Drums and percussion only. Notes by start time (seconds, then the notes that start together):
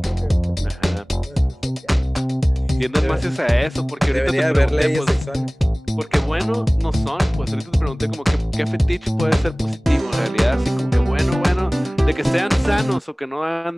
0.04 snare, closed hi-hat, tambourine
0.17 closed hi-hat, tambourine
0.30 kick, closed hi-hat, tambourine
0.44 closed hi-hat, tambourine
0.57 closed hi-hat, tambourine
0.70 closed hi-hat, tambourine
0.83 snare, closed hi-hat, tambourine
0.97 closed hi-hat, tambourine
1.10 closed hi-hat, tambourine
1.23 closed hi-hat, tambourine
1.36 kick, closed hi-hat, tambourine
1.50 tambourine
1.63 closed hi-hat, tambourine
1.76 closed hi-hat, tambourine
1.89 kick, snare, clap, closed hi-hat, tambourine
2.03 tambourine
2.16 clap, closed hi-hat, tambourine
2.29 closed hi-hat, tambourine
2.43 kick, closed hi-hat, tambourine
2.56 closed hi-hat, tambourine
2.69 kick, closed hi-hat, high tom, tambourine
2.82 closed hi-hat, tambourine
2.96 kick, snare, clap, closed hi-hat, tambourine
3.09 closed hi-hat, high tom, tambourine
3.22 closed hi-hat, tambourine
3.36 closed hi-hat, tambourine
3.49 kick, closed hi-hat, tambourine
3.62 high tom, tambourine
3.75 closed hi-hat, tambourine
3.89 closed hi-hat, tambourine
4.02 kick, snare, clap, closed hi-hat, tambourine
4.15 tambourine
4.28 closed hi-hat, tambourine
4.42 closed hi-hat, tambourine
4.55 kick, closed hi-hat, tambourine
4.68 closed hi-hat, tambourine
4.82 closed hi-hat, tambourine
4.95 closed hi-hat, high tom, tambourine
5.08 kick, snare, clap, closed hi-hat, tambourine
5.21 closed hi-hat, high tom, tambourine
5.35 closed hi-hat, tambourine
5.48 closed hi-hat, tambourine
5.61 kick, closed hi-hat, tambourine
5.75 tambourine
5.88 closed hi-hat, tambourine
6.01 closed hi-hat, tambourine
6.14 kick, snare, clap, closed hi-hat, tambourine
6.28 tambourine
6.41 clap, closed hi-hat, tambourine
6.54 closed hi-hat, tambourine
6.67 kick, closed hi-hat, tambourine
6.81 closed hi-hat, tambourine
6.94 kick, closed hi-hat, high tom, tambourine
7.07 closed hi-hat, tambourine
7.20 kick, snare, clap, closed hi-hat, tambourine
7.34 closed hi-hat, high tom, tambourine
7.47 closed hi-hat, tambourine
7.60 closed hi-hat, tambourine
7.73 kick, closed hi-hat, tambourine
7.87 high tom, tambourine
8.00 closed hi-hat, tambourine
8.13 closed hi-hat, tambourine
8.27 kick, snare, clap, closed hi-hat, tambourine
8.40 closed hi-hat, tambourine
8.53 closed hi-hat, tambourine
8.66 closed hi-hat, tambourine
8.80 kick, closed hi-hat, tambourine
8.93 closed hi-hat, tambourine
9.06 closed hi-hat, tambourine
9.20 closed hi-hat, high tom, tambourine
9.33 kick, snare, clap, closed hi-hat, tambourine
9.46 closed hi-hat, high tom, tambourine
9.59 closed hi-hat, tambourine
9.73 closed hi-hat, tambourine
9.86 kick, closed hi-hat, tambourine, crash
9.99 closed hi-hat, tambourine
10.13 open hi-hat, tambourine
10.26 closed hi-hat, tambourine
10.39 kick, snare, clap, closed hi-hat, tambourine
10.52 closed hi-hat, tambourine
10.66 open hi-hat, tambourine
10.79 closed hi-hat, tambourine
10.92 kick, closed hi-hat, tambourine
11.06 tambourine
11.19 kick, open hi-hat, tambourine
11.32 closed hi-hat, high tom, tambourine
11.45 kick, snare, clap, closed hi-hat, tambourine
11.59 closed hi-hat, tambourine
11.72 open hi-hat, tambourine
11.85 closed hi-hat, tambourine
11.98 kick, closed hi-hat, tambourine
12.12 closed hi-hat, tambourine
12.25 open hi-hat, tambourine
12.38 closed hi-hat, tambourine
12.51 kick, snare, clap, closed hi-hat, tambourine
12.65 closed hi-hat, tambourine
12.78 open hi-hat, high tom, tambourine
12.91 closed hi-hat, tambourine